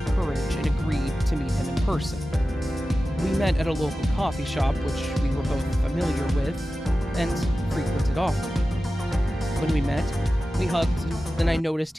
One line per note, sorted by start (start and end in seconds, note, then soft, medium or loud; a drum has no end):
0.00 2.01 F4 medium
0.00 2.01 A#4 medium
0.06 0.52 G1 medium
0.06 0.88 F3 medium
0.06 0.89 A#3 medium
0.06 0.89 D4 medium
0.06 0.89 G4 loud
0.06 2.03 F5 medium
0.06 kick loud
0.06 closed hi-hat medium
0.06 shaker medium
0.22 closed hi-hat soft
0.22 high conga medium
0.22 shaker soft
0.35 open hi-hat loud
0.50 0.71 D2 medium
0.50 closed hi-hat soft
0.50 shaker medium
0.64 kick loud
0.64 snare loud
0.64 closed hi-hat medium
0.64 shaker soft
0.79 0.99 G1 medium
0.79 closed hi-hat soft
0.79 shaker soft
0.91 2.03 F3 medium
0.91 2.03 A#3 medium
0.91 2.04 D4 medium
0.91 2.04 G4 medium
0.91 kick medium
0.91 open hi-hat medium
0.91 low conga medium
1.07 1.17 G1 medium
1.07 closed hi-hat medium
1.07 shaker medium
1.20 kick loud
1.20 closed hi-hat medium
1.20 shaker medium
1.36 shaker soft
1.49 1.60 G1 medium
1.49 open hi-hat loud
1.64 shaker medium
1.77 kick loud
1.77 snare loud
1.77 closed hi-hat medium
1.77 shaker soft
1.92 2.28 D2 medium
1.92 closed hi-hat soft
1.92 low conga medium
1.92 shaker soft
2.05 6.83 E4 medium
2.05 6.83 C5 medium
2.05 6.83 G5 medium
2.05 open hi-hat medium
2.21 shaker medium
2.33 2.77 D2 loud
2.33 3.15 E3 medium
2.33 3.15 C4 medium
2.33 3.15 D4 medium
2.33 3.16 G4 loud
2.33 kick loud
2.33 closed hi-hat medium
2.33 shaker medium
2.49 closed hi-hat soft
2.49 high conga medium
2.49 shaker soft
2.62 open hi-hat loud
2.77 2.97 A1 medium
2.77 closed hi-hat soft
2.77 shaker medium
2.90 kick loud
2.90 snare loud
2.90 closed hi-hat medium
2.90 shaker medium
3.05 3.25 D2 medium
3.05 closed hi-hat soft
3.05 shaker soft
3.18 4.56 E3 medium
3.18 4.57 C4 medium
3.18 4.57 D4 medium
3.18 4.57 G4 medium
3.18 open hi-hat medium
3.18 low conga loud
3.33 3.43 D2 medium
3.33 closed hi-hat soft
3.33 shaker medium
3.47 kick loud
3.47 closed hi-hat medium
3.47 low conga medium
3.47 shaker medium
3.62 shaker soft
3.75 3.86 D2 medium
3.75 open hi-hat loud
3.90 high conga medium
3.90 shaker medium
4.03 kick loud
4.03 snare loud
4.03 closed hi-hat medium
4.03 shaker medium
4.18 4.54 D2 medium
4.18 closed hi-hat soft
4.18 shaker soft
4.32 open hi-hat medium
4.48 shaker medium
4.59 5.03 D2 loud
4.59 5.41 E3 medium
4.59 5.42 C4 medium
4.59 5.42 D4 medium
4.59 5.42 G4 loud
4.59 kick loud
4.59 closed hi-hat medium
4.59 shaker medium
4.75 closed hi-hat soft
4.75 high conga medium
4.75 shaker soft
4.88 open hi-hat loud
5.03 5.24 A1 medium
5.03 closed hi-hat soft
5.03 shaker medium
5.16 kick loud
5.16 snare loud
5.16 closed hi-hat medium
5.16 shaker medium
5.31 5.52 D2 medium
5.31 closed hi-hat soft
5.31 shaker soft
5.44 5.99 E3 medium
5.44 5.99 C4 medium
5.44 5.99 D4 medium
5.44 5.99 G4 medium
5.44 kick medium
5.44 snare soft
5.44 open hi-hat medium
5.44 low conga medium
5.60 5.70 D2 medium
5.60 closed hi-hat soft
5.60 shaker medium
5.73 kick loud
5.73 closed hi-hat medium
5.73 shaker medium
5.88 shaker soft
6.00 6.45 D2 medium
6.00 6.83 E3 medium
6.00 6.83 C4 medium
6.00 6.83 D4 medium
6.00 6.84 G4 loud
6.00 open hi-hat loud
6.17 shaker medium
6.29 kick loud
6.29 snare loud
6.29 closed hi-hat medium
6.29 shaker medium
6.44 6.54 C2 loud
6.44 closed hi-hat soft
6.44 high conga medium
6.44 low conga medium
6.44 shaker soft
6.58 open hi-hat medium
6.73 closed hi-hat soft
6.73 shaker medium
6.85 7.31 G1 loud
6.85 7.67 F3 medium
6.85 6.95 F3 loud
6.85 7.68 A#3 medium
6.85 7.68 D4 medium
6.85 11.07 F4 medium
6.85 7.69 G4 loud
6.85 11.07 A#4 medium
6.85 11.07 G5 medium
6.85 kick loud
6.85 closed hi-hat medium
6.85 shaker medium
7.01 7.09 G3 medium
7.01 closed hi-hat soft
7.01 high conga medium
7.01 shaker soft
7.14 7.23 A#3 medium
7.14 open hi-hat loud
7.29 7.50 D2 medium
7.29 7.37 F3 medium
7.29 closed hi-hat soft
7.29 shaker medium
7.43 7.46 G3 loud
7.43 kick loud
7.43 snare loud
7.43 closed hi-hat medium
7.43 shaker medium
7.57 7.78 G1 medium
7.57 7.61 A#3 medium
7.57 closed hi-hat soft
7.57 shaker soft
7.70 9.09 F3 medium
7.70 7.77 F3 loud
7.70 9.09 A#3 medium
7.70 9.10 D4 medium
7.70 9.10 G4 medium
7.70 open hi-hat medium
7.70 low conga medium
7.86 7.96 G1 medium
7.86 7.89 F3 medium
7.86 closed hi-hat soft
7.86 shaker medium
7.99 8.08 A#3 loud
7.99 kick loud
7.99 closed hi-hat medium
7.99 low conga medium
7.99 shaker medium
8.15 8.20 F3 medium
8.15 shaker soft
8.27 8.39 G1 medium
8.27 8.36 G3 medium
8.27 open hi-hat loud
8.42 8.50 A#3 medium
8.42 high conga medium
8.42 shaker medium
8.56 8.60 F3 loud
8.56 kick loud
8.56 snare loud
8.56 closed hi-hat medium
8.56 shaker medium
8.71 9.07 G1 medium
8.71 8.74 G3 medium
8.71 closed hi-hat soft
8.71 shaker soft
8.84 8.90 A#3 medium
8.84 open hi-hat medium
8.99 9.02 F3 medium
8.99 shaker medium
9.11 9.58 G1 loud
9.11 9.94 F3 medium
9.11 9.21 F3 loud
9.11 9.94 A#3 medium
9.11 9.94 D4 medium
9.11 9.95 G4 loud
9.11 kick loud
9.11 closed hi-hat medium
9.11 shaker medium
9.27 9.35 G3 medium
9.27 closed hi-hat soft
9.27 high conga medium
9.27 shaker soft
9.41 9.49 A#3 medium
9.41 open hi-hat loud
9.56 9.76 D2 medium
9.56 9.63 F3 medium
9.56 closed hi-hat soft
9.56 shaker medium
9.69 9.73 G3 loud
9.69 kick loud
9.69 snare loud
9.69 closed hi-hat medium
9.69 shaker medium
9.84 10.05 G1 medium
9.84 9.87 A#3 medium
9.84 closed hi-hat soft
9.84 shaker soft
9.96 11.09 F3 medium
9.96 10.03 F3 loud
9.96 11.09 A#3 medium
9.96 11.09 D4 medium
9.96 11.10 G4 medium
9.96 kick medium
9.96 open hi-hat medium
9.96 low conga medium
10.12 10.22 G1 medium
10.12 10.16 F3 medium
10.12 closed hi-hat medium
10.12 shaker medium
10.26 10.34 A#3 loud
10.26 kick loud
10.26 closed hi-hat medium
10.26 shaker medium
10.41 10.46 F3 medium
10.41 shaker soft
10.54 10.65 G1 medium
10.54 10.62 G3 medium
10.54 open hi-hat medium
10.69 10.77 A#3 medium
10.69 shaker medium
10.82 10.86 F3 loud
10.82 kick loud
10.82 snare loud
10.82 closed hi-hat medium
10.82 shaker medium
10.97 11.33 D2 medium
10.97 11.00 G3 medium
10.97 closed hi-hat soft
10.97 low conga medium
10.97 shaker soft
11.11 11.16 A3 medium
11.11 11.62 E4 medium
11.11 11.62 C5 medium
11.11 11.62 G5 medium
11.11 open hi-hat medium
11.26 11.29 E3 medium
11.26 shaker medium
11.38 11.62 D2 loud
11.38 11.62 E3 medium
11.38 11.48 E3 loud
11.38 11.62 C4 medium
11.38 11.62 D4 medium
11.38 11.62 G4 loud
11.38 kick loud
11.38 closed hi-hat medium
11.38 shaker medium
11.54 11.61 G3 medium
11.54 closed hi-hat soft
11.54 high conga medium
11.54 shaker soft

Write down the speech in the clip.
courage and agreed to meet him in person. We met at a local coffee shop, which we were both familiar with and frequented often. When we met, we hugged, and then I noticed